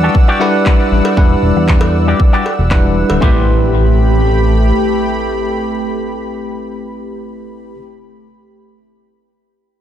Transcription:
Already playing: tine electric piano G3 D4 E4 B4 F#5, analog synth pad D5 F#5 E6
0.03 clean electric guitar F#4 G4 A4
0.15 kick
0.28 clean electric guitar F#4 G4 D5
0.39 tine electric piano G3 D4 E4 B4 F#5, cowbell
0.66 muted clean electric guitar stroke, kick, clap
0.79 muted clean electric guitar stroke
0.92 analog synth bass A1
1.05 cowbell
1.16 analog synth bass E1, tine electric piano G3 D4 E4 B4 F#5, muted clean electric guitar stroke, kick
1.30 muted clean electric guitar stroke
1.43 analog synth bass E1
1.56 analog synth bass E2, muted clean electric guitar stroke
1.68 muted clean electric guitar stroke, kick, clap
1.81 cowbell
2.07 clean electric guitar F#4 G4 D5
2.20 kick
2.33 clean electric guitar F#4 G4 D5, clap
2.46 cowbell
2.59 analog synth bass E1
2.70 tine electric piano G3 D4 E4 B4 F#5, muted clean electric guitar stroke, kick, clap
2.84 muted clean electric guitar stroke
3.10 analog synth bass D1, cowbell
3.20 analog synth bass A1, tine electric piano A3 C4 E4 G4 B4, analog synth pad A3 G4 B5, clean electric guitar C4 G4, kick, impact
3.24 clean electric guitar B4

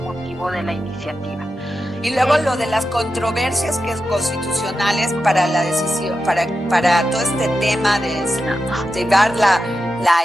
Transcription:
Already playing: double bass section F1, cello section F2, harp F2 C3 C4 F4 A4 C5, trombone section C3 F3, french horn section A3 F4, viola section C4, violin section A4 F5
0.13 viola section C4, violin section A4 F5, harp C5
0.31 viola section C4, violin section A4 F5, harp A4
0.47 double bass section G1, cello section G2, harp G2, trombone section D3 G3, viola section A#3, french horn section A#3 D4, violin section G4 D5
0.65 viola section A#3, harp A#3, violin section G4 D5
0.83 viola section A#3, violin section G4 D5
1.01 double bass section G1, cello section G2, viola section A#3, violin section G4 D5, harp G4
1.20 viola section A#3, violin section G4 D5, harp A#4
1.38 viola section A#3, violin section G4 D5, harp G4
1.55 double bass section G1, cello section G2, harp D3, viola section A#3, violin section G4 D5
1.73 viola section A#3, harp A#3, violin section G4 D5
1.91 viola section A#3, harp D4, violin section G4 D5
2.09 double bass section G1, cello section G2, viola section A#3, french horn section A#3, harp G4, violin section G4 A#4 D5, clarinet A#4, trumpet section A#4
2.28 viola section A#3, violin section G4 D5
2.44 viola section A#3, french horn section C4, violin section G4 C5 D5, harp G4, clarinet C5, trumpet section C5
2.61 double bass section F1, harp F2, cello section F2, trombone section F3 A3, viola section A3, violin section C4 F4, flute section A5
2.73 harp C3
2.79 viola section F3 C4, harp A3, violin section A3 A4, flute section G5
2.90 harp F4
2.97 viola section A3, french horn section A3, violin section C4 F4 A4, clarinet A4, trumpet section A4, harp A4, flute section F5
3.06 harp F4
3.14 viola section F3 C4, trombone section F3 A3, french horn section F3, violin section A3 F4 A4, clarinet F4, trumpet section F4, harp F5
3.24 harp A5
3.31 viola section A3, violin section C4 F4, harp F5
3.41 harp A5
3.50 viola section F3 C4, french horn section G3, violin section A3 G4 A4, clarinet G4, trumpet section G4, harp F5
3.60 harp A5
3.68 trombone section F3 A3, french horn section A3, viola section A3, violin section C4 F4 A4, trumpet section A4, clarinet A4, harp F5, flute section A5
3.86 viola section F3 C4, violin section A3 A4
3.95 harp A4
4.02 viola section A3, french horn section A#3, violin section C4 F4 A#4, harp F4, clarinet A#4, trumpet section A#4
4.13 harp A3
4.20 harp C3, viola section F3 C4, trombone section F3 A3, violin section A3 A4 C5, french horn section C4, clarinet C5, trumpet section C5
4.30 harp A3
4.39 harp C3, viola section A3, violin section C4 F4
4.47 harp A3
4.53 harp C3, viola section F3 C4, french horn section A3, violin section A3 A4, clarinet A4, trumpet section A4
4.71 double bass section D#2, cello section D#2, harp D#3, viola section G3, trombone section G3 A#3, french horn section A#3, violin section D#4 G4 A#4, trumpet section A#4, clarinet A#4, flute section G5
4.80 harp D#4
4.90 viola section D#3 A#3, harp G3, violin section A#3 A#4
4.98 harp G4
5.08 viola section G3, french horn section A#3, violin section D#4 G4 A#4, clarinet A#4, trumpet section A#4
5.15 harp G4
5.24 viola section D#3 A#3, trombone section G3 A#3, violin section A#3 A#4 D#5, french horn section D#4, clarinet D#5, trumpet section D#5, harp G5, flute section C6
5.32 harp A#5
5.42 viola section G3, violin section D#4 G4, flute section A#5
5.51 harp A#5
5.60 viola section D#3 A#3, violin section A#3 A#4, harp G5, flute section A5
5.77 viola section G3, violin section D#4 G4, harp G5, flute section G5
5.85 harp A#5
5.94 viola section D#3 A#3, violin section A#3 A#4, harp G5, flute section A#5
6.03 harp G4
6.12 harp G3, viola section G3, violin section D#4 G4, flute section G5
6.29 viola section D#3 A#3, harp G3, violin section A#3 A#4, flute section F5
6.39 harp D#4
6.47 viola section G3, harp G3, violin section D#4 G4, flute section D#5
6.56 harp D#4
6.64 viola section D#3 A#3, harp G3, violin section A#3 A#4, flute section F5
6.73 harp D#4
6.81 double bass section C2, harp C3, timpani C3, cello section C3, trombone section E3 C4, viola section G3, french horn section C4, violin section E4 G4 C5, clarinet C5, trumpet section C5, flute section G5
6.91 harp C4
7.00 viola section E3, harp G3, violin section C4 E4
7.16 viola section G3, french horn section D4, violin section E4 G4 D5, harp C5, trumpet section D5, clarinet D5
7.34 viola section E3, trombone section E3 C4, french horn section C4, violin section C4 E4 C5, clarinet C5, trumpet section C5, harp E5, flute section A5
7.53 viola section G3, violin section E4 G4
7.60 harp C6
7.69 viola section E3, french horn section A3, violin section C4 E4 A4, trumpet section A4, clarinet A4, harp E5
7.77 harp C6
7.85 trombone section E3 C4, viola section G3, french horn section G3, violin section E4 G4, trumpet section G4, clarinet G4, harp E5, flute section G5
7.95 harp C6
8.03 viola section E3, violin section C4 E4, harp E5
8.12 harp G4
8.19 viola section G3, french horn section A#3, harp E4, violin section E4 A#4, trumpet section A#4
8.23 violin section G4, clarinet A#4
8.29 harp G3
8.39 viola section E3, trombone section E3 C4, violin section C4 E4 C5, french horn section C4, trumpet section C5, clarinet C5, flute section E5
8.46 harp G3
8.57 viola section G3, violin section E4 G4
8.64 harp G3
8.74 viola section E3, french horn section A3, harp C4, violin section C4 E4 A4, trumpet section A4, clarinet A4
8.82 harp G3
8.92 double bass section A#1, harp A#2, cello section A#2, viola section D3 A#3, trombone section F3 C4, french horn section A#3, violin section A#3 D4 A#4, trumpet section A#4, clarinet A#4, flute section D5
9.01 harp F3
9.11 viola section F3 C4, violin section C4 F4
9.28 viola section D3 A#3, violin section A#3 D4, harp C5
9.37 harp A#4
9.45 viola section F3 C4, violin section C4 F4, harp D5, flute section F5
9.55 harp C6
9.63 viola section D3 A#3, violin section A#3 D4, flute section C5, harp D5
9.82 viola section F3 C4, violin section C4 F4, harp D5
9.90 harp C6
9.99 viola section D3 A#3, violin section A#3 D4, flute section D5, harp D5

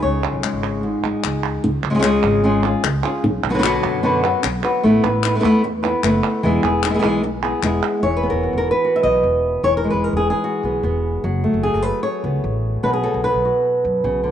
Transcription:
Already playing: nylon-string guitar G#3
0.02 upright bass C#2, nylon-string guitar C#3 C#5
0.23 nylon-string guitar F4, clap
0.33 upright bass B1
0.42 nylon-string guitar G#3, clap
0.53 upright bass G#1
0.63 clap
0.83 nylon-string guitar G#2
1.03 upright bass G#1, nylon-string guitar G#3, clap
1.23 upright bass C#2, clap
1.44 clap
1.64 upright bass C#2, muted nylon-string guitar stroke
1.83 upright bass C#2, clap
1.90 nylon-string guitar G#3 C#4 F4 G#4
1.95 nylon-string guitar G#3 C#4 F4 G#4
1.99 nylon-string guitar G#3 C#4 F4 G#4
2.03 nylon-string guitar C#3 G#3 C#4 F4 G#4, clap
2.24 upright bass G#1
2.44 nylon-string guitar C#3 G#3 C#4 F4 G#4
2.64 nylon-string guitar C#4 F4 G#4
2.84 upright bass C#2, muted nylon-string guitar stroke, clap
3.04 nylon-string guitar C#4 F4 G#4, clap
3.24 upright bass B1, muted nylon-string guitar stroke
3.44 upright bass B1, clap
3.49 nylon-string guitar D3 F#3 B3 F#4 B4
3.54 nylon-string guitar D3 F#3 B3 F#4 B4
3.59 nylon-string guitar D3 F#3 B3 F#4 B4
3.63 nylon-string guitar B2 D3 F#3 B3 F#4 B4, clap
3.83 upright bass F#2, clap
4.03 nylon-string guitar B2 D3 F#3 B3 F#4 B4
4.23 nylon-string guitar F#3 B3 F#4 B4
4.43 upright bass B1, muted nylon-string guitar stroke, clap
4.64 nylon-string guitar F#3 B3 F#4 B4
4.83 upright bass A1, nylon-string guitar A3 B3 E4 B4
5.04 upright bass A1, nylon-string guitar B3 E4 B4, clap
5.23 nylon-string guitar B3 E4 B4, clap
5.35 nylon-string guitar A3 B3 E4 B4
5.39 nylon-string guitar A3 B3 E4 B4
5.44 upright bass E2, nylon-string guitar A3 B3 E4 B4, clap
5.64 muted nylon-string guitar stroke
5.83 nylon-string guitar B3 E4 B4, clap
6.03 upright bass F#1, nylon-string guitar A3 B3 E4 B4, clap
6.24 clap
6.43 upright bass E1, nylon-string guitar E3 G#3 B3 E4 G#4
6.63 upright bass E1, nylon-string guitar B3 E4 G#4
6.83 nylon-string guitar B3 E4 G#4, clap
6.90 nylon-string guitar G#3 B3 E4 G#4
6.94 nylon-string guitar G#3 B3 E4 G#4
6.99 nylon-string guitar G#3 B3 E4 G#4
7.03 upright bass B1, nylon-string guitar E3 G#3 B3 E4 G#4
7.23 muted nylon-string guitar stroke
7.43 nylon-string guitar B3 E4 G#4, clap
7.63 upright bass E1, nylon-string guitar G#3 B3 E4 G#4, clap
7.83 clap
8.03 upright bass E1, nylon-string guitar E3 C#5
8.17 nylon-string guitar B4
8.23 nylon-string guitar B3
8.30 upright bass E1, nylon-string guitar A#4
8.43 nylon-string guitar F#4
8.53 upright bass E1
8.58 nylon-string guitar A#4
8.71 nylon-string guitar B4
8.85 nylon-string guitar F#4
8.96 nylon-string guitar E5
9.03 upright bass B1, nylon-string guitar D#5
9.23 upright bass E1
9.63 upright bass E1, nylon-string guitar E3 C#5
9.77 nylon-string guitar A#4
9.84 nylon-string guitar G#3
9.90 upright bass E1, nylon-string guitar B4
10.04 nylon-string guitar A#4
10.13 upright bass E1, nylon-string guitar G#4
10.30 nylon-string guitar G#4
10.44 nylon-string guitar F#4
10.63 upright bass B1, nylon-string guitar B3
10.83 upright bass E1, nylon-string guitar B3
11.24 upright bass F#1, nylon-string guitar F#3
11.44 nylon-string guitar A3
11.54 upright bass F#1
11.63 nylon-string guitar G#4
11.74 upright bass F#1, nylon-string guitar A4
11.82 nylon-string guitar B4
12.03 nylon-string guitar C#5
12.24 upright bass C#2, nylon-string guitar B3
12.44 upright bass A1
12.83 upright bass B1, nylon-string guitar B2 B4
12.93 nylon-string guitar G#4
13.04 nylon-string guitar F#3 A4
13.14 upright bass B1
13.24 nylon-string guitar B4
13.34 upright bass B1
13.45 nylon-string guitar F#4
13.85 upright bass F#2
14.04 upright bass B1, nylon-string guitar C#3
14.24 nylon-string guitar D3

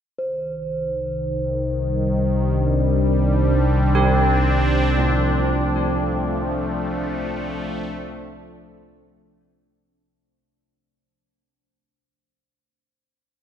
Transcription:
0.17 synth drone C2 C3, analog synth pad D#3, singing bowl C5
1.71 analog synth pad G3
2.40 analog synth pad C4 D4
3.95 church bells G4
4.98 church bells A2
5.07 analog synth pad F3
5.60 analog synth pad A3

